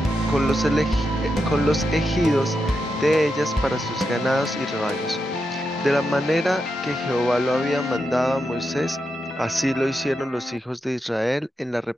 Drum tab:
CC |x-----|------|------|------|
RD |-xxxxx|xxxxxx|------|------|
SD |---o--|---o--|------|------|
BD |o-o---|o-o---|------|------|